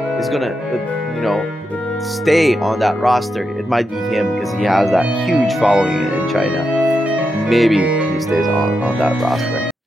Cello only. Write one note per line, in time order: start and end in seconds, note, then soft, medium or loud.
0.00 0.62 C#3 medium
0.60 1.68 D#3 medium
1.69 3.66 G#2 medium
3.90 4.41 G#2 medium
4.45 5.01 A#2 medium
5.00 5.55 B2 medium
5.54 6.10 D#3 medium
6.09 7.18 C#3 medium
7.17 8.25 D#3 medium
8.25 8.82 G#2 medium
8.80 9.36 B2 medium
9.35 9.71 A#2 medium